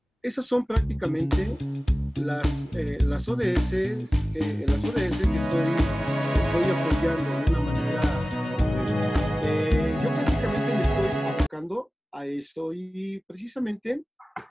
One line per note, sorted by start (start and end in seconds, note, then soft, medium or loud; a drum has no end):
0.76 0.96 C#2 loud
0.76 kick loud
0.76 closed hi-hat medium
1.04 1.15 C#3 medium
1.04 closed hi-hat medium
1.20 1.29 C#3 medium
1.20 closed hi-hat soft
1.32 1.52 C#2 loud
1.32 kick loud
1.32 snare loud
1.32 clap medium
1.47 closed hi-hat soft
1.60 1.80 C#3 medium
1.60 closed hi-hat medium
1.75 closed hi-hat soft
1.88 2.07 C#2 medium
1.88 kick loud
1.88 closed hi-hat medium
2.16 2.35 C#3 medium
2.16 closed hi-hat medium
2.31 closed hi-hat soft
2.44 2.63 C#3 loud
2.44 kick loud
2.44 snare loud
2.44 clap medium
2.72 2.91 A#1 medium
2.72 closed hi-hat soft
2.87 closed hi-hat soft
3.00 3.19 B1 medium
3.00 kick loud
3.00 closed hi-hat medium
3.15 closed hi-hat soft
3.28 3.38 B2 medium
3.28 closed hi-hat medium
3.43 3.52 B2 medium
3.43 closed hi-hat soft
3.56 3.76 B1 loud
3.56 kick loud
3.56 snare loud
3.56 clap medium
3.84 4.03 B2 medium
3.84 closed hi-hat medium
4.00 closed hi-hat soft
4.12 4.31 G#1 loud
4.12 kick medium
4.12 snare medium
4.40 4.59 G#2 medium
4.40 snare medium
4.68 4.87 G#2 medium
4.68 kick loud
4.68 snare medium
4.84 snare medium
4.96 5.15 B1 medium
4.96 snare medium
5.11 snare medium
5.23 5.43 C#2 loud
5.23 7.43 C#3 medium
5.23 7.45 E3 medium
5.23 7.44 E3 medium
5.23 7.45 G#3 medium
5.23 7.43 G#3 medium
5.23 7.44 G#3 medium
5.23 7.45 B3 medium
5.23 7.45 C#4 medium
5.23 7.45 D#4 medium
5.23 7.43 E4 medium
5.23 7.45 B4 medium
5.23 7.43 C#5 medium
5.23 8.56 D#5 medium
5.23 kick loud
5.23 closed hi-hat medium
5.39 closed hi-hat soft
5.51 5.71 C#3 medium
5.51 closed hi-hat medium
5.66 closed hi-hat soft
5.78 5.99 G#1 medium
5.78 kick loud
5.78 snare loud
5.78 clap loud
6.07 6.37 C#3 medium
6.07 closed hi-hat medium
6.23 snare soft
6.23 closed hi-hat soft
6.35 6.55 G#1 medium
6.35 kick loud
6.35 closed hi-hat medium
6.51 closed hi-hat soft
6.63 6.83 C#3 medium
6.63 closed hi-hat medium
6.78 closed hi-hat soft
6.91 7.11 C#2 loud
6.91 kick loud
6.91 snare loud
6.91 clap medium
7.06 closed hi-hat soft
7.19 7.39 C#3 medium
7.19 open hi-hat medium
7.34 closed hi-hat soft
7.46 7.77 B1 loud
7.46 8.58 A#2 medium
7.46 8.56 B2 medium
7.46 8.57 D#3 medium
7.46 9.69 F#3 medium
7.46 8.57 F#3 medium
7.46 8.57 D#4 medium
7.46 8.58 D#4 medium
7.46 11.46 F#4 medium
7.46 8.57 B4 medium
7.46 8.58 A#5 medium
7.46 kick loud
7.46 closed hi-hat medium
7.75 7.95 B2 medium
7.75 closed hi-hat medium
7.91 closed hi-hat soft
8.03 8.23 F#1 medium
8.03 kick loud
8.03 snare loud
8.03 clap medium
8.31 8.51 B2 medium
8.31 closed hi-hat medium
8.46 closed hi-hat soft
8.58 8.79 G#1 medium
8.58 9.68 B2 medium
8.58 9.69 D#3 medium
8.58 9.69 F#3 medium
8.58 9.70 G#3 medium
8.58 9.70 B3 medium
8.58 9.70 D#4 medium
8.58 9.70 G#4 medium
8.58 11.46 G#4 medium
8.58 9.70 D#5 medium
8.58 9.71 D#5 medium
8.58 kick medium
8.58 closed hi-hat medium
8.87 9.07 G#2 medium
8.87 closed hi-hat medium
9.02 closed hi-hat medium
9.15 9.35 G#1 medium
9.15 kick loud
9.15 snare loud
9.15 clap medium
9.43 9.63 G#2 medium
9.43 open hi-hat medium
9.59 closed hi-hat soft
9.70 9.91 C#2 loud
9.70 11.46 C#3 medium
9.70 11.46 D#3 medium
9.70 11.46 E3 medium
9.70 11.46 G#3 medium
9.70 11.46 B3 medium
9.70 11.46 G#4 medium
9.70 11.46 C#5 medium
9.70 11.46 E5 medium
9.70 kick loud
9.70 closed hi-hat medium
10.00 10.19 C#3 medium
10.00 closed hi-hat medium
10.15 closed hi-hat soft
10.27 10.47 G#1 medium
10.27 kick loud
10.27 snare loud
10.27 clap loud
10.56 10.86 C#3 loud
10.56 closed hi-hat medium
10.71 closed hi-hat soft
10.84 11.03 G#1 medium
10.84 kick loud
10.84 closed hi-hat medium
11.12 11.31 C#3 medium
11.12 closed hi-hat medium
11.27 closed hi-hat soft
11.39 11.46 C#2 medium
11.39 kick loud
11.39 snare loud
11.39 clap medium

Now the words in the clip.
Esas son prácticamente las, eh, las ODS que, las ODS que estoy, estoy apoyando de una manera completa. Eh, yo prácticamente me estoy abocando a eso y precisamente